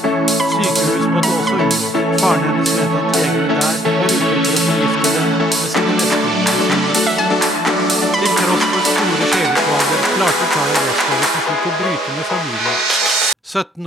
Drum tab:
HH |------o--------o--o-----------o-----------o-----|------o-----------o-----------o-----------o-----|------o--------o--o-----------o-----------o-----|------o-----------o-----------o-----------o-----|
CP |------------------------------------------------|------------------------------------------------|------------------------------------------------|x--------x--------x-----x-----------------x-----|
SD |------------------------------------------------|------------------------------------------------|------------------------------------------------|------------------------------------------------|

HH |------o--------o--o-----------o-----------o-----|------o-----------o-----------o-----------o-----|------------------------------------------------|
CP |x-----------------x-----x--------x--------x-----|x-----x-----x-----x-----x-----x-----x-----x-----|------------------------------------------------|
SD |------------------------------------------------|------------------------------------------------|------------------------------------o---o---o---|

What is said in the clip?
Sykehus måtte også unngås, faren hennes mente at legene der var ute etter å forgifte dem med sine vestlige medisiner. Til tross for store sjelekvaler klarte Tara Westover til slutt å bryte med familien. 17